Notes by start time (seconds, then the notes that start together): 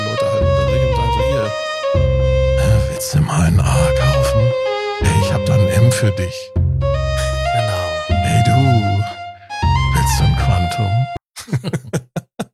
Already playing: D#5
0.17 C#5
0.41 C2 C#5, darbuka dum
0.66 C5, darbuka tek
0.92 A#4, darbuka ka
1.17 C5, darbuka tek
1.31 C#5
1.43 D#5, darbuka tek
1.83 C#5
1.94 C2 C5, darbuka dum
2.19 darbuka tek
2.45 darbuka ka
2.71 darbuka tek
2.97 darbuka tek
3.48 C2, darbuka dum
3.73 C5, darbuka tek
4.00 D#5, darbuka ka
4.13 C#5
4.25 darbuka tek
4.39 C5
4.50 darbuka tek
4.66 G#4
5.01 G2 A#4, darbuka dum
5.22 C#5
5.27 C5, darbuka tek
5.53 darbuka ka
5.79 darbuka tek
6.04 darbuka tek
6.56 C2, darbuka dum
6.82 C#5, darbuka tek
6.94 D#5
7.07 darbuka ka
7.33 darbuka tek
7.46 F5
7.58 D#5, darbuka tek
8.09 G2 F5, darbuka dum
8.34 darbuka tek
8.60 darbuka ka
8.86 darbuka tek
9.11 darbuka tek
9.50 G#5
9.62 C2 A#5, darbuka dum
9.75 C6
9.88 darbuka tek
9.97 A#5
10.09 G#5
10.14 darbuka ka
10.21 G5
10.31 G5
10.39 F5, darbuka tek
10.64 darbuka tek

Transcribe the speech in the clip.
Leute halt unter sich und sagen so, hier, äh, willst du mal ein A kaufen? Ey, ich hab da ein M für dich. Genau. Ey du, willst du ein Quantum?